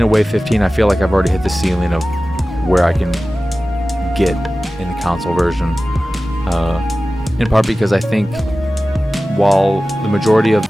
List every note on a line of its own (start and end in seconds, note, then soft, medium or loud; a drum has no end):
0.00 0.34 G#2 loud
0.00 0.14 F#3 medium
0.00 2.35 F#3 medium
0.00 0.16 B3 medium
0.00 2.35 B3 medium
0.00 2.35 C#4 medium
0.00 2.41 D#4 medium
0.00 0.18 E4 medium
0.00 2.35 F#4 medium
0.00 2.35 C#5 medium
0.00 0.54 D#5 loud
0.13 1.06 E3 medium
0.13 1.07 F#3 medium
0.13 1.07 B3 medium
0.13 snare loud
0.13 closed hi-hat medium
0.18 1.08 E4 medium
0.33 0.51 C#3 loud
0.52 1.24 C#2 loud
0.52 0.64 F#5 medium
0.52 kick loud
0.52 closed hi-hat medium
0.64 0.73 F#5 medium
0.71 1.29 E5 loud
0.90 closed hi-hat medium
1.26 2.35 C#2 loud
1.26 2.18 D#3 medium
1.26 2.19 F#3 medium
1.26 2.20 B3 medium
1.26 1.47 F#5 loud
1.26 kick medium
1.26 closed hi-hat medium
1.30 2.21 F#4 medium
1.45 2.01 G#5 loud
1.45 cross-stick medium
1.64 snare loud
1.64 closed hi-hat medium
2.01 2.41 A#5 loud
2.01 closed hi-hat medium
2.38 2.78 A#1 loud
2.38 3.00 C#3 medium
2.38 8.35 C#3 medium
2.38 8.35 D#3 medium
2.38 3.01 G#3 medium
2.38 8.35 A#3 medium
2.38 3.02 C4 medium
2.38 8.35 G#4 medium
2.38 8.35 A#4 medium
2.38 2.67 G#5 loud
2.38 kick loud
2.38 closed hi-hat medium
2.42 2.47 D4 medium
2.49 3.05 D#4 medium
2.65 2.91 F5 loud
2.77 2.95 F2 loud
2.77 closed hi-hat medium
2.90 3.16 C#5 medium
2.95 4.66 A#1 loud
2.95 kick loud
3.13 4.06 C#3 medium
3.13 4.07 G#3 medium
3.13 4.07 C4 medium
3.13 3.35 D#5 loud
3.13 snare loud
3.13 closed hi-hat medium
3.17 3.22 C#4 medium
3.24 4.11 D#4 medium
3.34 3.71 F5 loud
3.52 closed hi-hat medium
3.71 4.67 F5 loud
3.89 closed hi-hat medium
4.26 5.18 C#3 medium
4.26 5.19 G#3 medium
4.26 5.20 C4 medium
4.26 closed hi-hat medium
4.30 5.21 D#4 medium
4.45 cross-stick medium
4.63 5.18 G#1 loud
4.63 5.04 G#5 loud
4.63 snare loud
4.63 closed hi-hat medium
5.01 5.79 A#5 loud
5.01 closed hi-hat medium
5.38 5.93 A#1 loud
5.38 5.45 C3 medium
5.38 6.01 G#3 medium
5.38 6.02 C4 medium
5.38 kick loud
5.38 closed hi-hat medium
5.42 6.03 C#3 medium
5.42 6.02 D#4 medium
5.77 6.47 C6 loud
5.77 closed hi-hat medium
5.96 7.23 A#1 loud
5.96 kick loud
6.13 6.20 C3 medium
6.13 7.07 G#3 medium
6.13 7.07 C4 medium
6.13 snare loud
6.13 closed hi-hat medium
6.18 7.09 C#3 medium
6.18 7.08 D#4 medium
6.46 6.54 G5 medium
6.52 7.27 G#5 loud
6.52 closed hi-hat medium
6.90 closed hi-hat medium
7.25 8.35 A#2 loud
7.25 7.33 C3 medium
7.25 8.19 G#3 medium
7.25 8.20 C4 medium
7.25 kick medium
7.25 closed hi-hat medium
7.30 8.22 C#3 medium
7.30 8.21 D#4 medium
7.45 cross-stick loud
7.64 snare loud
7.64 closed hi-hat medium
8.01 8.16 C#5 medium
8.01 closed hi-hat medium
8.33 8.42 E5 medium
8.38 8.93 C#2 loud
8.38 10.66 F#3 medium
8.38 9.01 F#3 medium
8.38 10.66 B3 medium
8.38 9.02 B3 medium
8.38 10.66 C#4 medium
8.38 9.00 D#4 medium
8.38 10.66 F#4 medium
8.38 10.66 C#5 medium
8.38 9.16 D#5 loud
8.38 kick loud
8.38 closed hi-hat medium
8.43 9.02 E4 medium
8.77 closed hi-hat medium
8.95 10.66 C#3 loud
8.95 kick loud
9.13 10.06 E3 medium
9.13 10.07 F#3 medium
9.13 10.07 B3 medium
9.13 9.52 E5 loud
9.13 snare loud
9.13 closed hi-hat medium
9.18 10.08 E4 medium
9.51 9.87 G#5 loud
9.51 closed hi-hat medium
9.89 10.66 G#5 loud
9.89 closed hi-hat medium
10.25 10.66 F#3 medium
10.25 10.66 B3 medium
10.25 10.66 D#4 medium
10.25 closed hi-hat medium
10.30 10.66 E4 medium
10.45 cross-stick medium
10.63 closed hi-hat medium